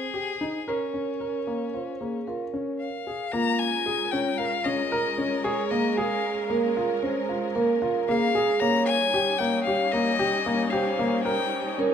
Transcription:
Already playing: violin G#4, vibraphone C5
0.14 grand piano G4
0.41 grand piano D#4
0.68 violin C#4, grand piano A#4, vibraphone A#4
0.94 grand piano C#4
1.20 grand piano A#4, vibraphone A#4
1.47 grand piano A#3
1.73 grand piano F4, vibraphone C5
2.00 grand piano A#3, vibraphone G#4
2.27 grand piano F4, vibraphone A#4
2.54 grand piano C#4
2.79 violin F5
3.07 grand piano G#4
3.32 string section G#3 C#4 A#4, grand piano A#3, vibraphone F4, violin A#5
3.59 violin G#5
3.86 grand piano G#4
4.11 grand piano C#4, violin G5
4.38 grand piano A#4, violin F5
4.64 grand piano C#4, violin D#5
4.92 grand piano A#4
5.18 grand piano C#4
5.44 grand piano G#4, vibraphone G#4, violin C#5
5.70 grand piano A#3, violin D#5
5.97 grand piano G#4, violin F5
6.50 grand piano A#3, vibraphone A#4
6.77 grand piano F4
7.03 grand piano C#4, vibraphone C5
7.29 grand piano F4
7.55 grand piano A#3, vibraphone A#4
7.82 grand piano F4
8.08 grand piano A#3, vibraphone G#4, violin F5
8.35 grand piano G#4
8.59 string section G3 C#4 D#4, grand piano A#3, vibraphone C#5, violin A#5
8.85 violin G#5
9.14 grand piano G4
9.38 grand piano A#3, violin G5
9.64 grand piano G4, violin F5
9.91 grand piano A#3, violin D#5
10.19 grand piano G4
10.46 grand piano A#3
10.70 grand piano G4, vibraphone C5, violin F5
10.99 grand piano A#3
11.23 grand piano A#4, violin G5
11.78 grand piano C#4, vibraphone A#4

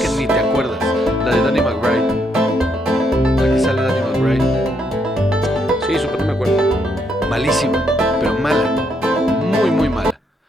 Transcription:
Already playing: five-string banjo A3 E4 A4, resonator guitar played with a steel bar A4
0.04 upright bass A1, steel-string acoustic guitar A2, five-string banjo E4
0.18 five-string banjo E4
0.29 steel-string acoustic guitar E3 A3 C4 E4, mandolin C4 E4 C5 A5, five-string banjo E5
0.43 five-string banjo A3
0.55 upright bass E2, steel-string acoustic guitar E2, five-string banjo A4
0.69 five-string banjo A3
0.80 steel-string acoustic guitar E3 A3 C4 E4, mandolin C4 E4 C5 A5, five-string banjo E4
0.95 five-string banjo A3
1.06 upright bass A1, steel-string acoustic guitar A2, five-string banjo E4, resonator guitar played with a steel bar E4
1.20 five-string banjo A4
1.31 steel-string acoustic guitar E3 A3 C4 E4, mandolin C4 E4 C5 A5, five-string banjo A4
1.45 five-string banjo E4
1.57 upright bass E2, steel-string acoustic guitar E2, five-string banjo D5
1.71 five-string banjo A3
1.83 steel-string acoustic guitar E3 A3 C4 E4, mandolin C4 E4 C5 A5, five-string banjo A4
1.97 five-string banjo E4
2.09 upright bass A1, steel-string acoustic guitar A2, five-string banjo E4
2.34 steel-string acoustic guitar E3 A3 C4 E4, mandolin C4 E4 C5 A5, five-string banjo E5
2.48 steel-string acoustic guitar C4 E4, five-string banjo E4
2.60 upright bass E2, steel-string acoustic guitar E2, five-string banjo C5
2.74 five-string banjo A3
2.86 steel-string acoustic guitar E3 A3 C4 E4, mandolin C4 E4 C5 A5, five-string banjo A4
3.00 five-string banjo E4
3.12 upright bass C2, steel-string acoustic guitar C3, five-string banjo E4
3.25 five-string banjo A4
3.37 steel-string acoustic guitar E3 G3 C4 E4, five-string banjo G4
3.51 five-string banjo E4
3.63 upright bass G2, steel-string acoustic guitar G2, five-string banjo C5
3.77 five-string banjo E5
3.88 steel-string acoustic guitar E3 G3 C4 E4, five-string banjo C5
4.02 five-string banjo E4
4.14 upright bass C2, steel-string acoustic guitar C3, five-string banjo C4
4.40 steel-string acoustic guitar E3 G3 C4 E4, five-string banjo E4
4.54 five-string banjo E3
4.65 upright bass B1, steel-string acoustic guitar B2, five-string banjo C4
4.79 five-string banjo E4
4.91 upright bass A1, steel-string acoustic guitar A2, five-string banjo E3
5.05 five-string banjo E4
5.16 upright bass G1, steel-string acoustic guitar G2, five-string banjo D4
5.32 five-string banjo A4
5.42 steel-string acoustic guitar D3 G3 B3 G4, five-string banjo G4
5.56 steel-string acoustic guitar B3 G4, five-string banjo A4
5.68 upright bass D2, steel-string acoustic guitar D3, five-string banjo B4
5.82 five-string banjo A4
5.93 steel-string acoustic guitar D3 G3 B3 G4, five-string banjo G4
6.08 five-string banjo G4
6.19 upright bass G1, steel-string acoustic guitar G2, five-string banjo G4
6.45 steel-string acoustic guitar D3 G3 B3 G4, five-string banjo D4
6.58 steel-string acoustic guitar B3 G4, five-string banjo A4
6.71 upright bass D2, steel-string acoustic guitar F#2, five-string banjo B3
6.85 five-string banjo G4
6.97 steel-string acoustic guitar G2, five-string banjo G3
7.10 five-string banjo B4
7.22 upright bass A1, steel-string acoustic guitar A2, five-string banjo C5
7.36 five-string banjo A3
7.47 steel-string acoustic guitar E3 A3 C4 E4, mandolin C4 E4 C5 A5, five-string banjo D5
7.61 steel-string acoustic guitar C4 E4, five-string banjo E4
7.73 upright bass E1, steel-string acoustic guitar E2, five-string banjo C5
7.88 five-string banjo D5
7.99 steel-string acoustic guitar E3 A3 C4 E4, mandolin C4 E4 C5 A5, five-string banjo E5
8.13 five-string banjo E4
8.24 upright bass A1, steel-string acoustic guitar A2, five-string banjo C5
8.50 steel-string acoustic guitar E3 A3 C4 E4, mandolin C4 E4 C5 A5, five-string banjo E4
8.63 steel-string acoustic guitar C4 E4, five-string banjo A4
8.76 upright bass E1, steel-string acoustic guitar E2, five-string banjo C5
8.90 five-string banjo E4
9.02 steel-string acoustic guitar E3 A3 C4 E4, mandolin C4 E4 C5 A5, five-string banjo A4
9.15 steel-string acoustic guitar C4 E4, five-string banjo E4
9.28 upright bass A1, steel-string acoustic guitar A2, five-string banjo E4
9.41 five-string banjo A3
9.53 steel-string acoustic guitar E3 A3 C4 E4, mandolin C4 E4 C5 A5, five-string banjo E4
9.67 steel-string acoustic guitar C4 E4, five-string banjo E4
9.79 upright bass E1, steel-string acoustic guitar E2, five-string banjo A3
9.93 five-string banjo E4
10.04 steel-string acoustic guitar E3 A3 C4 E4, five-string banjo A3, mandolin C4 E4 C5 A5

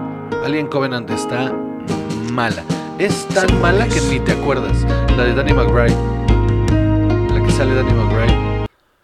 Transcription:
Already playing: upright piano G#1 G#2 A#3 C4 D#4 G#4, nylon-string guitar G#4
0.32 nylon-string guitar A#4
1.09 upright piano A#3 C4 D#4 G#4, nylon-string guitar G#4
1.49 upright piano A#3 C4 D#4 G#4
1.89 upright piano D#2 D#3 G3 A#3 D#4 G4, nylon-string guitar G4, snare
2.09 snare
2.50 snare
2.69 upright piano G3 A#3 D#4 G4, snare
3.09 nylon-string guitar G4, snare
3.30 snare
3.44 analog synth pad A#4 F5 A#5, nylon-string guitar C5
3.48 fingered electric bass A#1, clean electric guitar A#2 G#3 C#4 F4 A#4, upright piano A#2 A#3 C#4 F4 G#4, nylon-string guitar A#4, kick, floor tom, crash
3.90 nylon-string guitar A#4
4.09 floor tom
4.28 clean electric guitar G#3 C#4 F4 A#4, upright piano A#3 C#4 F4 G#4, snare
4.69 fingered electric bass A#1, floor tom
4.90 nylon-string guitar C#5
5.08 clean electric guitar A#2 G#3 C#4 F4 A#4, upright piano A#3 C#4 F4 G#4, nylon-string guitar C5, kick, floor tom
5.48 fingered electric bass A#1, nylon-string guitar A#4, kick
5.68 floor tom
5.88 upright piano A#3 C#4 F4 G4, snare
6.27 fingered electric bass G#1, upright piano G#2 A#3 C4 D#4 G#4, clean electric guitar G#3 C4 D#4 A#4, nylon-string guitar F4, analog synth pad A#4 D#5 C6, kick
6.49 floor tom
6.68 fingered electric bass G#1, nylon-string guitar D#4, floor tom
7.10 nylon-string guitar F4
7.29 fingered electric bass G#1, floor tom
7.47 clean electric guitar G#3 C4 D#4 A#4, upright piano A#3 C4 D#4 G#4, snare
7.88 fingered electric bass G#1, floor tom
8.10 nylon-string guitar G4
8.27 clean electric guitar G#3 C4 D#4 A#4, upright piano A#3 C4 D#4 G5, nylon-string guitar G#4, kick, floor tom

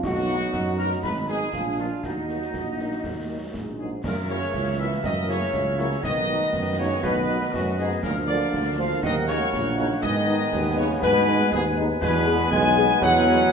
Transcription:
0.03 tuba B1, trombone section F#3 D#4, euphonium D#4, woodwind section F#4, trumpet section F#4, flute section F#5, concert bass drum, snare, crash
0.27 french horn section F#3 B3 D#4, snare
0.41 snare
0.53 tuba F#2, euphonium D#4, concert bass drum, snare
0.77 french horn section F#3 B3 D#4, woodwind section A#4, trumpet section A#4, flute section A#5, snare
0.91 snare
1.03 tuba G#1, trombone section D#3, trumpet section B4, woodwind section B4, flute section B5, concert bass drum, snare
1.15 snare
1.28 french horn section G#3 B3 D#4, trumpet section G#4, woodwind section G#4, flute section G#5, snare
1.52 tuba A#1, trombone section F3 D4, euphonium F4, concert bass drum, snare
1.78 french horn section F3 A#3 D4, trumpet section F4, woodwind section F4, flute section F5, snare
2.03 tuba D#2, trombone section F#3 D#4, trumpet section D#4, woodwind section D#4, euphonium F#4, flute section D#5, concert bass drum, snare
2.28 french horn section F#3 A#3 D#4, snare
2.41 snare
2.54 tuba A#1, trombone section A#3, concert bass drum, snare
2.78 french horn section F#3 A#3 D#4, snare
2.91 snare
3.03 tuba D#2, concert bass drum, snare
3.28 french horn section F#3 A#3 D#4, trombone section F#3
3.53 tuba A#1, trombone section G#3, concert bass drum, snare
3.77 euphonium G#2, french horn section F#3 A#3 D#4, trumpet section G#4, flute section G#4
4.02 tuba F#2, euphonium A#2, trombone section E3 A#3, flute section A#4, trumpet section A#4, woodwind section A#4 E5, concert bass drum, snare, crash
4.28 euphonium C#3, french horn section F#3 A#3 E4, flute section C#5, trumpet section C#5
4.42 snare
4.53 tuba C#2, concert bass drum, snare
4.78 euphonium E3, french horn section F#3 A#3 E4, flute section E5, trumpet section E5
5.03 tuba F#2, euphonium D#3, flute section D#5, trumpet section D#5, concert bass drum, snare
5.27 euphonium C#3, french horn section F#3 A#3 E4, flute section C#5, trumpet section C#5, snare
5.42 snare
5.53 tuba C#2, concert bass drum, snare
5.77 euphonium C#3, french horn section F#3 A#3 E4, flute section C#5, trumpet section C#5, snare
5.91 snare
6.02 tuba B1, euphonium D#3, trombone section D#3 B3, woodwind section B4 D#5, trumpet section D#5, flute section D#5, concert bass drum, snare
6.27 french horn section F#3 B3 D#4
6.41 snare
6.53 tuba F#2, concert bass drum, snare
6.78 euphonium C#3, french horn section F#3 B3 D#4, flute section C#5, trumpet section C#5
7.02 tuba B1, euphonium B2, woodwind section B4 D#5, flute section B4, trumpet section B4, concert bass drum, snare
7.28 french horn section F#3 B3 D#4, snare
7.41 snare
7.52 tuba F#2, euphonium F#2, trumpet section F#4, flute section F#4, woodwind section B4 D#5, concert bass drum, snare
7.78 euphonium G#2, french horn section F#3 B3 D#4, flute section G#4, trumpet section G#4, snare
7.91 snare
8.03 tuba D2, euphonium A#2, trombone section F3 A#3, trumpet section A#4, flute section A#4, woodwind section A#4 F5, concert bass drum, snare, crash
8.26 euphonium D3, french horn section F3 A#3 F4, trumpet section D5, flute section D5
8.41 snare
8.53 tuba D2, concert bass drum, snare
8.78 french horn section F3 A#3 F4, euphonium F3, flute section F5, trumpet section F5
9.02 tuba D#2, euphonium D#3, trombone section F#3, woodwind section A#4 F#5, trumpet section D#5, flute section D#5, concert bass drum, snare
9.27 euphonium C#3, french horn section F#3 A#3 D#4, trumpet section C#5, flute section C#5, snare
9.41 snare
9.53 tuba A#1, concert bass drum, snare
9.77 euphonium C#3, french horn section F#3 A#3 D#4, trumpet section C#5, flute section C#5, snare
9.91 snare
10.02 tuba G#2, euphonium D#3, trombone section G#3 B3, woodwind section B4 G#5, trumpet section D#5, flute section D#5, concert bass drum, snare
10.26 french horn section G#3 B3 D#4
10.40 snare
10.53 tuba D#2, concert bass drum, snare
10.75 euphonium C#3, french horn section G#3 B3 D#4, flute section C#5, trumpet section C#5
11.01 tuba G#2, euphonium B2, flute section B4, woodwind section B4 G#5, trumpet section B4, concert bass drum, snare
11.26 french horn section G#3 B3 D#4
11.51 tuba D#2, euphonium G#2, flute section G#4, trumpet section G#4, woodwind section B4 G#5, concert bass drum, snare
11.76 french horn section G#3 B3 D#4
12.01 tuba E2, euphonium B2, trombone section G#3 B3, trumpet section B4, woodwind section B4 G#5, flute section B4, concert bass drum, snare, crash
12.26 french horn section G#3 B3 G#4
12.39 snare
12.50 tuba B1, euphonium G#3, woodwind section B4 G#5, trumpet section G#5, flute section G#5, concert bass drum, snare
12.76 french horn section G#3 B3 G#4
13.01 tuba E2, euphonium F#3, flute section F#5, trumpet section F#5, concert bass drum, snare
13.26 french horn section G#3 B3 G#4, snare
13.39 snare

